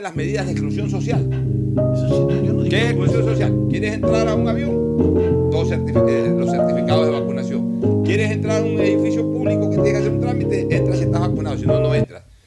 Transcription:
felt piano
0.15 C#2
0.48 G#2
0.81 C#3
1.12 C2
1.45 G#2
1.76 C3 D#5
2.09 C#2 F4 G#4 C#5
2.41 G#2
2.74 C#3 A#4
3.06 C2 D#4 F#4 C5
3.39 G#2
3.71 C3
4.03 D#2 F#4 A#4 C#5
4.36 A#2
4.67 D#3 A#4
4.98 F2 C4 D#4 A4
5.05 F#4
5.16 C4 D#4 A4
5.30 C3
5.63 A3
5.94 A#2 F4 A#4 C#5
6.25 F3
6.48 F5
6.58 A#3 D#5
6.89 A#2 F#4 A#4 C#5
7.21 F#3
7.51 A#3
7.82 G#2 C4 D#4 G#4
8.13 D#3
8.45 G#2 A#4
8.77 D#3 D#4 G#4 C5
9.43 G#2 D#5
9.76 C#2 F4 G#4 C#5
10.08 G#2
10.39 C#3 A#4
10.71 C2 D#4 G#4 C5
11.03 G#2
11.33 C3
11.65 C2 A4 D#5
11.97 A2

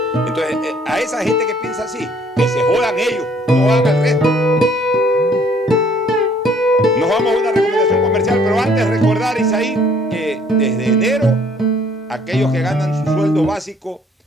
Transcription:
steel-string acoustic guitar
Already playing: E4 A4
0.14 B2 D#4
0.52 D#4
0.89 D#4
1.25 D#4 A4
1.64 F#4
2.00 F#4
2.36 B2 B4
2.74 F#4
3.11 F#4
3.48 C3 B4
3.84 D3 A4
4.21 D#3 B4
4.57 E2
4.61 B4
4.94 G4
5.32 G4
5.68 E3 A4
6.08 G4
6.45 B4
6.79 A2
6.84 A4
7.19 G4
7.56 G#4
7.76 A4
7.90 F#2
8.28 G2 G4
8.64 A2 E4
9.01 B2 D#4
9.38 A3
9.75 A3
10.12 F#3
10.49 A3
10.86 A3
11.22 B2 A3
11.59 A3
12.33 C3
12.70 D3
13.06 D#3
13.44 E2

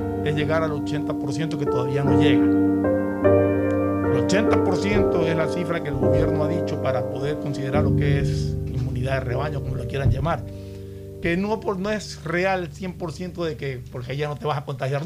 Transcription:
upright piano
Already playing: G2 G3 A#3 D4 A#4
1.66 A4
2.04 G2 G3 A#3 D4 A#4
2.09 G4
2.84 C5
3.22 G2 G3 A#3 D4 G4 A#4 D5
4.04 A#4
4.44 G2 G3 C4 D#4 A4
4.95 C4 D#4 G4
6.00 G2 G3 C4 D#4 G4 C5
7.73 G1 D2 G4
9.29 G4 A#4
9.33 D5

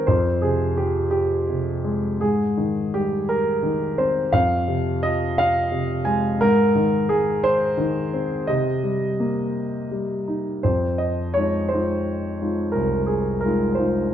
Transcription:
grand piano
0.07 F2 C5
0.42 C3 G#4
0.77 F3 G4
1.11 G4
1.49 C3
1.84 G#3
2.20 G#2 G#4
2.57 D#3
2.94 G3 G4
3.29 A#4
3.63 D#3
3.98 C4 C5
4.33 F2 F5
4.68 C3
5.02 F3 D#5
5.38 F5
5.71 C3
6.05 G#3 G#5
6.40 G#2 A#4
6.75 D#3
7.09 G#3 G#4
7.44 C5
7.77 D#3
8.14 C4
8.47 C3 D#5
8.83 G3
9.20 A#3
9.91 G3
10.28 D#4
10.63 F2 C5
10.98 D#5
11.34 G#3 D#4 F4 C#5
11.69 G#3 D#4 C5
11.73 F4
12.41 G#3 D#4 F4
12.72 C2 A#4
13.06 G#4
13.41 G#3 A#4
13.45 D#4 F4
13.75 G#3 D#4 F4 C5

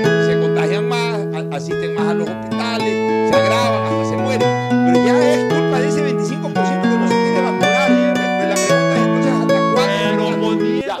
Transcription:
steel-string acoustic guitar
0.04 E3 G#4
1.71 G#4
1.98 G#3
2.26 A2
2.51 A3
2.80 A4
3.08 E4
3.33 A2 C#5
3.63 A3
3.91 E4
4.18 F#4
4.40 B2 B4
4.70 B3
4.95 B4
5.21 A4
5.50 E3 G#4
5.75 G#3
6.29 G#4
6.55 F#3 A#4
6.83 A#3
7.10 A#4
7.35 F#4
7.61 F#3 D5
7.88 B3
8.15 D5
8.41 E4
8.56 F#4
8.69 E3 C#5
8.95 A3
9.24 C#4
9.49 C#5
9.76 E3 B4
10.05 G#3
10.32 E4
10.60 G#4

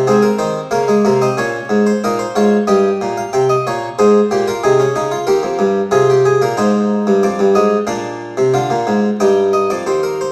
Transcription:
harpsichord
0.07 G#2 C4 G#4
0.22 A#4
0.39 D#3 C5
0.71 C#3 A#3 F5
0.88 G#3
1.05 C3 A#3
1.22 C4 D#5
1.37 A#2 C#4 C#5
1.69 G#2
1.87 C5
2.04 A#2 D#4 A#4
2.19 C5
2.36 G#2 F4 C#5
2.67 G2 G4 D#5
3.01 A#2
3.17 F5
3.33 C3 G5
3.50 D#5
3.67 A#2 C#5
3.99 G#2 G#4 C5
4.31 A#2 G4
4.48 F4 A#4
4.63 C3 D#4 G#4
4.80 C#4
4.96 C#3 D#4
5.11 F4
5.27 D#2 G4 A#4
5.43 F2
5.59 G2
5.91 C3 F4 G#4
6.10 G4
6.25 G#4
6.42 A#2 A#4
6.57 G#2 D#4 C5
7.07 G2
7.23 F2 D5
7.39 G2
7.55 G#2 D#5
7.87 A#2 D4 F5
8.37 C3
8.54 D3 F4
8.70 A#2
8.87 G#2
9.20 G2 D#4 G5
9.53 D#5
9.70 F2 D5
9.86 D#2 C5
10.03 A#4
10.21 C5

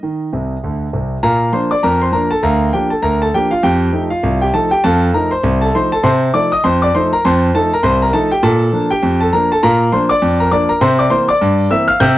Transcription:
grand piano
Already playing: D#5
0.03 D#3
0.33 C2 C3
0.63 D2 D3
0.93 C2 C3
1.23 A#2 A#4 F5 A#5
1.53 F3 A#3 D4 C5 C6
1.71 D5 D6
1.83 F2 A#4 A#5
2.02 C5 C6
2.12 F3 A#3 D4 A#4 A#5
2.31 A4 A5
2.43 D2 A#4 F5 A#5
2.73 F3 A#3 D4 G4 G5
2.90 A4 A5
3.02 D2 A#4 A#5
3.22 A4 A5
3.34 F3 A#3 D4 G4 G5
3.51 F4 F5
3.63 F2 G4 G5
3.93 F3 A3 D#4
4.10 F4 F5
4.23 C2
4.41 G4 G5
4.54 F3 A3 D#4 A4 A5
4.71 G4 G5
4.84 F2 A4 F5 A5
5.14 F3 A3 D#4 A#4 A#5
5.31 C5 C6
5.43 C2
5.61 A4 A5
5.75 F3 A3 D#4 C5 C6
5.92 A4 A5
6.03 C3 C5 A5 C6
6.34 F3 A3 D#4 D5 D6
6.52 D#5 D#6
6.64 F2 C5 C6
6.82 D5 D6
6.95 F3 A3 D#4 C5 C6
7.13 A#4 A#5
7.25 F2 C5 A5 C6
7.55 F3 A3 D#4 A4 A5
7.73 A#4 A#5
7.83 C2 C5 C6
8.02 A#4 A#5
8.13 F3 A3 D#4 A4 A5
8.32 G4 G5
8.43 A#2 A4 A5
8.73 F3 A#3 D4
8.91 G4 G5
9.03 F2
9.20 A4 A5
9.33 F3 A#3 D4 A#4 A#5
9.52 A4 A5
9.63 A#2 A#4 F5 A#5
9.92 F3 A#3 D4 C5 C6
10.09 D5 D6
10.22 F2
10.40 A#4 A#5
10.51 F3 A#3 D4 D5 D6
10.69 A#4 A#5
10.81 C3 C5 C6
10.99 D5 D6
11.10 E3 A#3 C4 C5 C6
11.29 D5 D6
11.41 G2
11.70 E3 A#3 C4 E5 E6
11.88 F5 F6
12.00 C3 G5 E6 G6

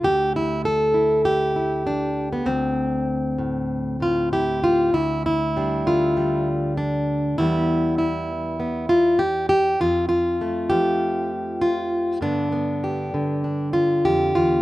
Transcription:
steel-string acoustic guitar
0.03 D2 G4
0.36 E4
0.65 A4
0.94 E4
1.25 G4
1.56 E4
1.87 D4
2.33 B3
2.46 D2 C4
3.39 A2
4.00 A2 F4
4.33 E4 G4
4.64 F4
4.94 D2 E4
5.26 E4
5.57 G3 D4
5.87 D3 F4
6.17 G3
6.77 D4
7.38 E2 E3 G3 B3 E4
7.98 E4
8.60 B3
8.89 F4
9.19 G4
9.49 G4
9.80 F2 F4
10.09 F4
10.41 A3
10.70 F3 G4
11.61 F4
12.21 G2 D3 B3 D4
12.52 B3
12.84 G4
13.14 D3
13.44 D4
13.73 F4
14.05 F2 G4
14.35 E2 F4

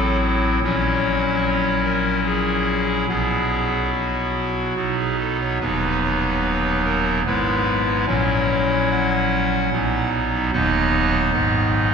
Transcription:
pipe organ
Already playing: A1 A2 F#3 C4 E4 A4
0.63 A#1 A#2 F#3 C#4 E4 C#5
1.84 A#4
2.26 G#4
3.08 B1 B2 F#3 B3 E4 G#4
3.93 F#4
4.76 B1 B2 F#3 B3 D#4
4.97 G#4
5.19 A4
5.40 C#5
5.60 D#1 D#2 F#3 B3 D#4 B4
6.84 A#4
7.26 G#1 G#2 G#3 B3 E4 B4
8.07 A#1 A#2 F#3 C#4 E4 C#5
8.91 F#5
9.72 B1 B2 F#3 B3 D#4
10.53 D#1 D#2 F#3 B3 D#4 D#5
11.33 G#1 G#2 D#3 B3 D#4

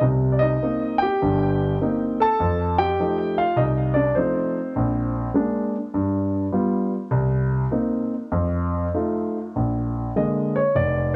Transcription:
grand piano
0.01 C2 C3 D#4
0.32 D5
0.39 D#4 D#5
0.63 A#3 C4 D#4
0.98 G4 G5
1.22 G1 G2
1.81 A#3 C4 D#4
2.20 A4 A5
2.40 F2
2.78 G4 G5
3.00 F3 A3 D#4
3.38 F4 F5
3.56 C2 D#4 D#5
3.94 D4 D5
4.15 F3 A3 C4 D#4 C5
4.76 A#1
5.34 G#3 A#3 D4
5.94 G2
6.52 G3 B3 F4
7.11 C2
7.71 A#3 C4 D#4
8.32 F2
8.94 A3 D#4 F4
9.56 A#1
10.16 D3 G#3 A#3 D#5
10.56 C#5
10.75 F1 D5

